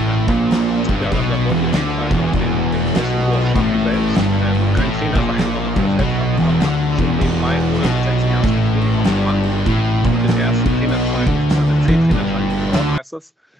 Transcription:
0.00 0.26 A1 medium
0.00 0.27 A2 loud
0.28 0.85 A#1 loud
0.28 0.88 A#2 loud
0.28 kick loud
0.28 crash medium
0.51 snare loud
0.51 crash loud
0.89 1.11 G1 loud
0.89 1.11 G2 loud
0.89 kick loud
0.89 crash medium
1.12 1.47 B1 loud
1.12 1.49 B2 loud
1.12 kick loud
1.12 crash medium
1.32 snare soft
1.50 1.72 E1 loud
1.50 1.72 E2 loud
1.50 crash medium
1.73 2.09 D2 loud
1.73 2.10 D3 loud
1.73 snare loud
1.73 crash medium
2.11 2.32 E1 loud
2.11 2.33 E2 loud
2.11 kick loud
2.11 crash medium
2.33 2.91 E1 medium
2.33 2.94 E2 loud
2.33 kick loud
2.33 crash medium
2.72 crash medium
2.85 snare soft
2.95 3.53 B1 loud
2.95 3.55 B2 loud
2.95 snare loud
2.95 crash loud
3.33 crash medium
3.56 4.13 A1 medium
3.56 4.16 A2 loud
3.56 kick loud
3.56 crash medium
3.94 crash medium
4.15 4.75 G1 medium
4.15 4.77 G2 loud
4.15 snare loud
4.15 crash medium
4.55 crash medium
4.77 5.13 A1 medium
4.77 5.16 A2 loud
4.77 kick loud
4.77 crash medium
5.16 5.73 A#1 loud
5.16 5.76 A#2 loud
5.16 kick loud
5.16 crash medium
5.38 snare loud
5.38 crash medium
5.76 5.98 G1 loud
5.76 5.99 G2 loud
5.76 kick loud
5.76 crash medium
5.99 6.35 B1 loud
5.99 6.37 B2 loud
5.99 kick loud
5.99 crash medium
6.37 6.60 E1 loud
6.37 6.60 E2 loud
6.37 crash medium
6.59 6.97 D2 medium
6.59 6.97 D3 loud
6.59 snare loud
6.59 crash medium
6.99 7.20 E1 loud
6.99 7.21 E2 loud
6.99 kick loud
6.99 crash medium
7.21 7.79 E1 medium
7.21 7.82 E2 loud
7.21 kick loud
7.21 crash loud
7.21 crash medium
7.60 crash medium
7.73 snare soft
7.83 8.41 B1 loud
7.83 8.45 B2 loud
7.83 snare loud
7.83 crash loud
8.21 crash medium
8.44 9.01 A1 medium
8.44 9.05 A2 loud
8.44 kick loud
8.44 crash medium
8.82 crash medium
9.04 9.63 G1 medium
9.04 9.65 G2 loud
9.04 snare loud
9.04 crash medium
9.44 crash medium
9.66 10.02 A1 medium
9.66 10.04 A2 loud
9.66 kick loud
9.66 crash medium
10.05 10.62 A#1 loud
10.05 10.65 A#2 loud
10.05 kick loud
10.05 crash medium
10.18 snare soft
10.28 snare loud
10.28 crash loud
10.66 11.23 B1 medium
10.66 11.26 B2 loud
10.66 kick loud
10.66 crash medium
10.89 crash loud
11.27 11.84 D2 loud
11.27 11.87 D3 loud
11.27 kick loud
11.27 crash medium
11.50 snare loud
11.50 crash medium
11.88 12.10 E2 loud
11.88 12.10 E3 loud
11.88 kick loud
11.88 crash medium
12.11 12.69 G1 medium
12.11 12.72 G2 loud
12.11 kick loud
12.11 crash medium
12.50 crash medium
12.72 12.98 D2 loud
12.72 12.98 D3 loud
12.72 snare loud
12.72 crash loud

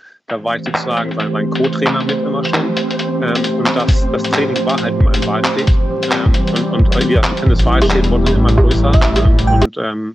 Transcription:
0.29 3.85 E3 medium
0.29 5.64 A3 medium
0.29 7.48 C4 medium
0.29 5.64 C4 medium
0.29 7.43 G4 medium
0.29 7.48 C5 medium
0.29 7.43 C5 medium
0.29 closed hi-hat medium
0.66 closed hi-hat medium
0.75 clap medium
0.97 closed hi-hat medium
1.11 closed hi-hat soft
1.20 closed hi-hat medium
1.55 closed hi-hat medium
1.64 closed hi-hat medium
1.87 clap medium
2.00 closed hi-hat soft
2.09 closed hi-hat medium
2.45 closed hi-hat medium
2.54 clap loud
2.77 closed hi-hat medium
2.90 closed hi-hat soft
2.99 closed hi-hat medium
3.35 closed hi-hat soft
3.44 closed hi-hat medium
3.66 clap loud
3.80 closed hi-hat soft
3.88 5.66 A2 medium
3.88 5.66 F3 medium
3.88 kick loud
3.88 closed hi-hat medium
4.24 closed hi-hat medium
4.33 clap loud
4.56 closed hi-hat soft
4.69 closed hi-hat soft
4.78 closed hi-hat medium
5.00 kick loud
5.14 closed hi-hat medium
5.22 closed hi-hat medium
5.44 clap loud
5.59 closed hi-hat soft
5.67 7.45 E3 medium
5.67 7.45 G3 medium
5.67 7.45 C4 medium
5.67 kick loud
5.67 closed hi-hat medium
6.03 closed hi-hat soft
6.11 clap loud
6.26 kick loud
6.34 closed hi-hat medium
6.47 closed hi-hat soft
6.56 closed hi-hat medium
6.79 kick loud
6.92 closed hi-hat soft
7.01 closed hi-hat medium
7.15 kick medium
7.24 clap loud
7.37 closed hi-hat soft
7.46 7.84 A1 loud
7.46 9.65 C3 medium
7.46 9.65 G3 medium
7.46 9.65 A3 medium
7.46 9.65 E4 medium
7.46 9.65 G4 medium
7.46 kick loud
7.59 closed hi-hat soft
7.82 8.35 E1 medium
7.82 closed hi-hat medium
7.82 low woodblock medium
7.90 clap medium
8.04 closed hi-hat soft
8.27 closed hi-hat medium
8.27 low woodblock soft
8.36 9.25 A1 medium
8.49 closed hi-hat soft
8.58 kick loud
8.58 low woodblock medium
8.71 closed hi-hat medium
8.93 9.18 E5 medium
8.93 kick loud
8.93 closed hi-hat soft
9.02 clap loud
9.16 closed hi-hat medium
9.16 low woodblock soft
9.25 9.62 A1 medium
9.25 kick loud
9.39 closed hi-hat soft
9.47 9.65 G5 medium
9.61 9.65 E1 medium
9.61 closed hi-hat medium
9.61 low woodblock medium

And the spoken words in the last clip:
Da war ich sozusagen sein, sein Co-Trainer mit immer schon. Ähm, und das, das Training war halt immer in Wahlstedt. Ähm, und, und wie gesagt, und Tennis Wahlstedt wurde dann immer größer und